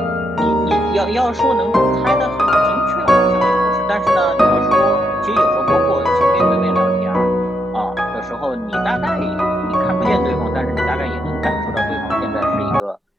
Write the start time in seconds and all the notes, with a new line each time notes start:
Already playing: F2 G#3 A#3 D4 D5 D#5 F5 D6 D#6 F6
0.37 D#2 G3 A#3 D#4 A#4 A#5
0.71 G#4 G#5
1.39 A#4 A#5
1.74 C2 G3 D#4 C5 C6
2.07 D5 D6
2.40 D#6
2.48 F6
2.53 D#5 D#6
3.07 B1 B3 D#4 F#4 C#5 C#6
3.41 B4 B5
4.07 C#5 C#6
4.39 G#1 B3 D#4 F#4 D#5 D#6
4.71 C#5 C#6
5.37 D#5 D#6
5.68 E2 B3 E4 G#4 C#5 C#6
6.05 B4 B5
6.21 C#5 C#6
6.39 F#2 A#3 E4 F#4 D#5 D#6
6.76 C#5 C#6
7.14 B1 B3 D#4 F#4 B4 B5
7.97 G#5 D#6 G#6
8.73 B1 F#5 D#6 F#6
8.96 F#2
9.07 E5 E6
9.19 D#4
9.39 F#4 D#5 B5 D#6
9.63 D#4
9.73 C#5 C#6
9.85 F#2
10.00 D#2
10.04 D#1 B4 F#5 B5
10.30 D#3
10.55 B3
10.77 F#4 B5 F#6 B6
10.99 B3
11.24 D#3
11.43 C#2 A#5 A#6
11.68 G#2
11.77 G#5 G#6
11.89 C#4
12.10 E4 E5 C#6 E6
12.34 C#4
12.42 D#5 D#6
12.53 G#2
12.71 E1 E2 C#5 C#6
12.75 G#5